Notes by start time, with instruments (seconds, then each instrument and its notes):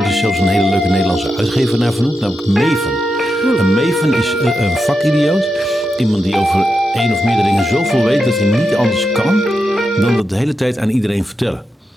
Already playing: tonewheel organ G#3 D4 F4 A#4
0.07 lead electric guitar F5
0.35 tonewheel organ D4 F4 G#4 A#4
2.57 lead electric guitar A#4
3.20 lead electric guitar A#4
4.10 tonewheel organ B3 F#4 D#5 A5
4.14 lead electric guitar A#4
4.40 tonewheel organ F4 G#4 A#4 D5
4.47 lead electric guitar F5
4.77 lead electric guitar D5
6.34 lead electric guitar G5
6.99 lead electric guitar F5
7.28 lead electric guitar G5
7.59 lead electric guitar F5
7.84 tonewheel organ G#3 F4 A#4 D5
7.90 lead electric guitar D5
8.21 lead electric guitar C5
8.54 lead electric guitar D5
8.85 lead electric guitar C5
9.16 lead electric guitar A#4
9.47 lead electric guitar G4
9.78 lead electric guitar A#4
10.09 lead electric guitar G4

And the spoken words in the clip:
Er is zelfs een hele leuke Nederlandse uitgever naar vernoemd, namelijk Maven. Een Maven is eh, een vakidioot. Iemand die over één of meerdere dingen zoveel weet dat hij niet anders kan dan dat de hele tijd aan iedereen vertellen.